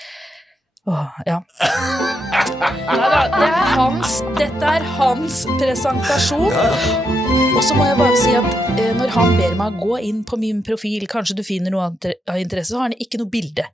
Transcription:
1.76 double bass section F2, cello section C4, violin section C6
1.99 viola section C4 F4, violin section A4 C5
2.07 cello section A3, violin section A5
2.22 double bass section C2, cello section G3, violin section G5
2.45 cello section F3, viola section C4 F4, violin section A4 C5 F5
2.68 double bass section C2, cello section E3, violin section E5
2.91 viola section C4 G4, violin section A#4 C5
3.13 double bass section D2
3.35 viola section A3 F4, violin section A4 D5
3.58 double bass section A#1, viola section A#3 F4, cello section C4, violin section G4 D5 C6
3.87 cello section A#3, violin section A#5
4.03 double bass section C2, cello section A3, viola section A#3 E4, violin section G4 C5 A5
4.34 cello section G3, violin section G5
4.49 double bass section F2, cello section F3, viola section A3 F4, violin section A4 C5 F5
5.45 double bass section F2, viola section A3 F4, cello section C4, violin section C5 C6
5.68 double bass section F2, viola section A3 F4
5.76 cello section A3, violin section A4 A5
5.91 double bass section F2, cello section G3, viola section A3 F4, violin section G4 G5
6.14 double bass section F2, cello section F3, viola section A3 F4, violin section F4 F5
6.37 double bass section C2, cello section E3, viola section A#3 G4, violin section E4 E5
6.60 double bass section C2, viola section A#3 G4
6.83 double bass section D2, viola section A3 F4
7.05 double bass section D2, cello section A3, viola section A3 F4, violin section A4 A5
7.28 double bass section D2, viola section A3 F#4, cello section C4, violin section C5 C6
7.52 double bass section D2, viola section A3 F#4
7.57 cello section A3, violin section A4 A5
7.73 double bass section G1, cello section G3, viola section B3 F4, violin section G4 G5
7.96 double bass section G1, cello section B3, viola section B3 F4, violin section B4 B5
8.19 double bass section C2, cello section A3, viola section C4 F4, violin section A4 A5
8.42 double bass section C2, cello section F3, viola section C4 F4, violin section F4 F5
8.65 double bass section C2, cello section G3, viola section A#3 E4, violin section G4 G5
8.91 double bass section C2, viola section A#3 E4
9.16 double bass section F2, cello section F3, viola section A3 F4, violin section F4 F5

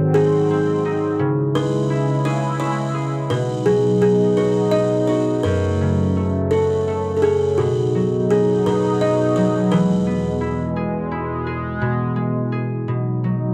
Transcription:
Already playing: analog synth pad G#2 F#3 C4, harp G#2 D#3 C4
0.14 harp D#4, kalimba G#4
0.51 harp C4
0.85 harp D#4
1.19 harp C#3, analog synth pad C#3 G#3 E4
1.55 harp G#3, kalimba B4
1.90 harp E4
2.25 harp G#4, kalimba C#5
2.60 harp E4, kalimba C#5
2.94 harp G#4
3.30 harp B2, analog synth pad B2 F#3 D#4, kalimba B4
3.65 harp F#3, kalimba G#4
4.01 harp D#4, kalimba G#4
4.37 harp F#4, kalimba B4
4.71 harp D#4, kalimba D#5
5.08 harp F#4, kalimba C#5
5.43 harp F#2, analog synth pad F#2 C#3 A3, kalimba B4
5.81 harp C#3
6.16 harp A3
6.51 harp F#4, kalimba A4
6.88 harp A3
7.17 kalimba A4
7.22 harp C#4, kalimba G#4
7.58 harp B2, analog synth pad B2 F#3 D#4, kalimba F#4
7.95 harp F#3
8.30 harp D#4, kalimba G#4
8.66 harp B2, kalimba B4
9.01 harp D#4, kalimba D#5
9.36 harp F#3, kalimba C#5
9.71 analog synth pad E2 G#3, harp E3, kalimba B4
10.06 harp B3
10.41 harp E4
10.76 harp G#4
11.11 harp E4
11.47 harp G#4
11.82 harp B2, analog synth pad E3
12.16 harp G#3
12.52 harp G#4
12.88 harp B2, analog synth pad F#3 D#4
13.24 harp F#3

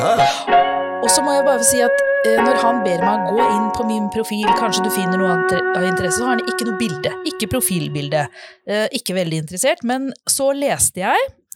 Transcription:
Already playing: ukulele C#4 G#4 B4, shakuhachi F5, resonator guitar played with a steel bar F#5 A#5
0.17 shakuhachi F5, resonator guitar played with a steel bar F5 G#5
0.47 upright bass F#2, ukulele C#4 F#4 G#4 A#4
0.51 shakuhachi C#5, resonator guitar played with a steel bar C#5 F#5
1.05 ukulele C#4 F#4 A#4
2.37 upright bass C#2, ukulele C#4 F#4 G#4 A#4
3.01 ukulele C#4 F#4 A#4
3.37 ukulele C#4 F#4 G#4 A#4
4.43 upright bass F#1, ukulele C#4 G#4, shakuhachi F4
4.48 ukulele F#4 A#4, resonator guitar played with a steel bar A#5
4.58 shakuhachi F#4

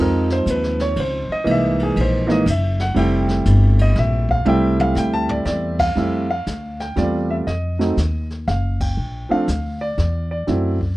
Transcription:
Already playing: upright bass F2, grand piano F3 G#3 C4 D#4
0.01 grand piano A#4
0.30 grand piano C5, snare
0.46 upright bass D#2, kick, hi-hat pedal, ride
0.50 grand piano B4
0.63 snare
0.79 grand piano C#5, snare, ride
0.96 upright bass C#2, grand piano C5, kick, ride
1.29 grand piano D#5, muted upright bass stroke
1.44 upright bass C2, grand piano E3 G#3 A#3 D#4, kick, ride
1.51 grand piano E5
1.79 grand piano G#4, ride
1.96 upright bass A#1, kick, ride
2.01 grand piano C5
2.27 grand piano E3 G#3 A#3 D#4, snare
2.32 grand piano D#5
2.46 upright bass F#1, kick, hi-hat pedal, ride
2.50 grand piano E5
2.80 grand piano F#5, snare, ride
2.94 upright bass F1, grand piano G3 A3 C4 E4, kick, ride
2.99 grand piano G5
3.29 snare
3.45 upright bass G1, kick, hi-hat pedal, ride
3.79 grand piano D#5, ride
3.96 upright bass A#1, grand piano E5, kick, snare
4.29 grand piano F5, kick
4.45 upright bass C2, grand piano G3 A3 C4 E4 G5, high tom
4.80 grand piano F5, high tom
4.95 upright bass D2, grand piano G5, snare, hi-hat pedal
5.14 grand piano A5
5.29 grand piano D5, floor tom
5.45 upright bass E2, grand piano D5, snare
5.79 grand piano F5, kick, crash
5.95 upright bass F2, grand piano G3 A3 C4 E4, brush sweep, snare
6.31 grand piano F5
6.46 upright bass D2, kick, snare, hi-hat pedal
6.80 grand piano G5, snare
6.96 upright bass E2, grand piano G3 A3 C4 F4 D5, kick, snare
7.30 grand piano E5
7.47 upright bass F2, grand piano D#5, brush sweep, kick, snare
7.79 grand piano F#3 A3 C4 D#4, snare
7.97 upright bass D#2, kick, snare, hi-hat pedal
8.30 snare
8.48 upright bass F#1, grand piano F5, kick, snare
8.80 grand piano G5, kick, crash
8.97 upright bass A#1, brush sweep
9.29 grand piano F3 A3 C4 D4 F5, muted upright bass stroke
9.48 upright bass D2, kick, snare, hi-hat pedal
9.81 grand piano D5
9.98 upright bass E2, kick, snare
10.31 grand piano D5
10.47 upright bass F#2, grand piano F#3 A3 C4 E4, brush sweep, kick, snare
10.81 kick

